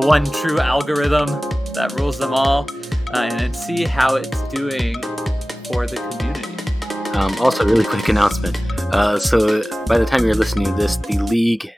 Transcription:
Already playing: ambient pad F3 G#3 D#4 A#4 G5
0.02 synth stab D#4 G4 G#4 C5, closed hi-hat
0.10 vibraphone C6, kick
0.25 closed hi-hat
0.34 synth stab D#4 G4 G#4 C5, vibraphone C6, open hi-hat
0.49 closed hi-hat
0.57 ambient pad A#2 C#4 F4 C5, synth stab C#4 F4 G#4 C5, vibraphone C#5, kick, snare
0.81 open hi-hat, high woodblock
0.96 closed hi-hat
1.04 kick, snare
1.19 vibraphone C#5, high woodblock
1.27 synth stab C#4 F4 G#4 C5, open hi-hat
1.43 synth stab C#4 F4 G#4 C5, closed hi-hat
1.51 vibraphone C#5, kick, snare
1.66 closed hi-hat
1.74 open hi-hat
1.89 vibraphone C5, closed hi-hat
1.98 kick, snare
2.13 closed hi-hat
2.21 synth stab C#4 F4 G#4 C5, vibraphone D#5, open hi-hat
2.36 closed hi-hat
2.45 synth stab C#4 F4 G#4 C5, kick, snare
2.68 open hi-hat, high woodblock
2.83 closed hi-hat
2.92 kick, snare
3.07 vibraphone F5, high woodblock
3.15 synth stab C#4 F4 G#4 C5, open hi-hat
3.30 synth stab C#4 F4 G#4 C5, closed hi-hat
3.39 kick, snare
3.54 vibraphone F5, closed hi-hat
3.62 open hi-hat
3.77 closed hi-hat
3.85 vibraphone F5, kick, snare
4.01 closed hi-hat
4.09 vibraphone C#5, open hi-hat
4.24 closed hi-hat
4.32 ambient pad F3 G#3 D#4 F4 C5, synth stab D#4 G4 G#4 C5, vibraphone D#5, kick, snare
4.56 snare, open hi-hat, high woodblock
4.71 closed hi-hat
4.79 kick, snare
4.94 vibraphone D#5, high woodblock
5.03 synth stab D#4 G4 G#4 C5, snare, open hi-hat
5.18 synth stab D#4 G4 G#4 C5, closed hi-hat
5.26 vibraphone D#5, kick, snare
5.41 closed hi-hat
5.50 snare, open hi-hat
5.65 vibraphone D5, closed hi-hat
5.73 kick, snare
5.88 closed hi-hat
5.96 synth stab D#4 G4 G#4 C5, vibraphone F5, snare, open hi-hat
6.11 closed hi-hat
6.20 synth stab D#4 G4 G#4 C5, kick, snare
6.35 snare
6.43 snare, open hi-hat, high woodblock
6.58 snare, closed hi-hat
6.67 kick, snare
6.82 vibraphone G#5, snare, closed hi-hat, high woodblock
6.90 synth stab D#4 G4 G#4 C5, snare, open hi-hat
7.05 synth stab D#4 G4 G#4 C5, snare, closed hi-hat
7.14 kick, snare
7.21 snare
7.28 vibraphone A#5, snare, closed hi-hat
7.33 snare
7.37 snare, open hi-hat
7.45 snare
7.52 synth stab D#4 G4 G#4 C5, snare, closed hi-hat
7.57 snare
7.61 vibraphone A#5, kick, snare
7.68 snare
7.76 snare, closed hi-hat
7.80 snare
7.84 synth stab D#4 G4 G#4 C5, vibraphone A#5, snare, open hi-hat
7.92 snare
7.99 snare, closed hi-hat
8.03 vibraphone C#5, snare, shaker
8.07 fm bass A#1, synth stab C#4 F4 G#4 C5, ambient pad C#4 F4 G#4 C5, kick, crash
8.31 fm bass A#1, open hi-hat, high woodblock, shaker
8.46 fm bass A#1, closed hi-hat, shaker
8.54 snare, shaker
8.69 vibraphone C#5, high woodblock
8.78 fm bass F2, synth stab C#4 F4 G#4 C5, open hi-hat, shaker
8.93 synth stab C#4 F4 G#4 C5, kick, closed hi-hat, shaker
9.01 vibraphone C#5, shaker
9.16 cross-stick, closed hi-hat
9.25 kick, open hi-hat, shaker
9.40 vibraphone C5, closed hi-hat, shaker
9.48 snare, shaker
9.63 closed hi-hat
9.71 synth stab C#4 F4 G#4 C5, vibraphone D#5, open hi-hat, shaker
9.86 fm bass C#2, closed hi-hat, shaker
9.95 synth stab C#4 F4 G#4 C5, kick, shaker
10.18 fm bass A#1, open hi-hat, high woodblock, shaker
10.33 fm bass A#1, closed hi-hat, shaker
10.42 snare, shaker
10.57 vibraphone F5, high woodblock
10.65 fm bass F2, synth stab C#4 F4 G#4 C5, open hi-hat, shaker
10.80 synth stab C#4 F4 G#4 C5, kick, closed hi-hat, shaker
10.88 fm bass A#1, shaker
11.04 vibraphone F5, cross-stick, closed hi-hat
11.12 kick, open hi-hat, shaker
11.27 closed hi-hat, shaker

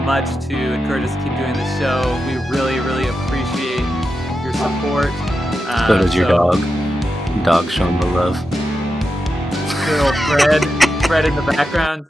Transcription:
0.04 picked electric bass E1, overdriven electric guitar E2 B2 E3
0.29 picked electric bass E1, overdriven electric guitar E2 B2
0.53 picked electric bass D2, overdriven electric guitar D3 A3 D4
1.03 picked electric bass G1, overdriven electric guitar G2 D3 G3
1.29 picked electric bass E1, overdriven electric guitar E2 B2 E3
1.53 picked electric bass G1, overdriven electric guitar G2 D3 G3, lead electric guitar A5
2.03 picked electric bass E1, overdriven electric guitar E2 B2 E3, lead electric guitar G#5, kick, open hi-hat
2.30 picked electric bass E1, overdriven electric guitar E2 B2
2.53 picked electric bass D2, overdriven electric guitar D3 A3 D4, lead electric guitar E5, snare, open hi-hat
3.03 picked electric bass G1, overdriven electric guitar G2 D3 G3, lead electric guitar D5, kick, open hi-hat
3.28 picked electric bass E1, overdriven electric guitar E2 B2 E3, kick
3.53 lead electric guitar D5, muted picked electric bass stroke, muted overdriven electric guitar stroke, snare, open hi-hat
3.78 picked electric bass E2, overdriven electric guitar E3 B3 E4, kick
3.91 lead electric guitar C#5
4.03 picked electric bass E1, overdriven electric guitar E2 B2 E3, lead electric guitar B4, kick, open hi-hat
4.29 picked electric bass E1, overdriven electric guitar E2 B2, lead electric guitar A4
4.53 picked electric bass D2, overdriven electric guitar D3 A3 D4, snare, open hi-hat
4.80 lead electric guitar D5
5.03 picked electric bass G1, overdriven electric guitar G2 D3 G3, lead electric guitar B4, kick, open hi-hat
5.20 lead electric guitar D#5
5.27 picked electric bass E1, overdriven electric guitar E2 B2 E3, lead electric guitar E5, kick
5.52 muted overdriven electric guitar stroke, muted picked electric bass stroke, snare, open hi-hat
5.77 picked electric bass E2, overdriven electric guitar E3 B3 E4, kick
6.02 picked electric bass E1, overdriven electric guitar E2 B2 E3, kick, open hi-hat
6.27 picked electric bass E1, overdriven electric guitar E2 B2
6.52 picked electric bass D2, overdriven electric guitar D3 A3 D4, snare, open hi-hat
7.02 picked electric bass G1, overdriven electric guitar G2 D3 G3, kick, open hi-hat
7.27 picked electric bass E1, overdriven electric guitar E2 B2 E3, kick
7.51 muted picked electric bass stroke, muted overdriven electric guitar stroke, snare, open hi-hat
7.76 picked electric bass E2, overdriven electric guitar E3 B3 E4, kick
8.01 picked electric bass E1, overdriven electric guitar E2 B2 E3, kick, open hi-hat
8.27 picked electric bass E1, overdriven electric guitar E2 B2
8.51 picked electric bass D2, overdriven electric guitar D3 A3 D4, snare, open hi-hat
9.01 picked electric bass G1, overdriven electric guitar G2 D3 G3, kick, open hi-hat
9.26 picked electric bass E1, overdriven electric guitar E2 B2 E3, kick
9.51 picked electric bass G1, overdriven electric guitar G2 D3 G3, lead electric guitar G5, snare, open hi-hat
9.92 lead electric guitar F#5
10.01 picked electric bass E1, overdriven electric guitar E2 B2 E3, lead electric guitar E5, kick, open hi-hat
10.26 picked electric bass E1, overdriven electric guitar E2 B2
10.50 picked electric bass D2, overdriven electric guitar D3 A3 D4, lead electric guitar D5, snare, open hi-hat
11.00 picked electric bass G1, overdriven electric guitar G2 D3 G3, lead electric guitar B4, kick, open hi-hat
11.25 picked electric bass E1, overdriven electric guitar E2 B2 E3, kick
11.51 lead electric guitar B4, muted overdriven electric guitar stroke, muted picked electric bass stroke, snare, open hi-hat
11.75 picked electric bass E2, overdriven electric guitar E3 B3 E4, kick

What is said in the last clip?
much to encourage us to keep doing the show. We really, really appreciate your support. Uh, so does your dog. Dog showing the love. Good old Fred, Fred in the background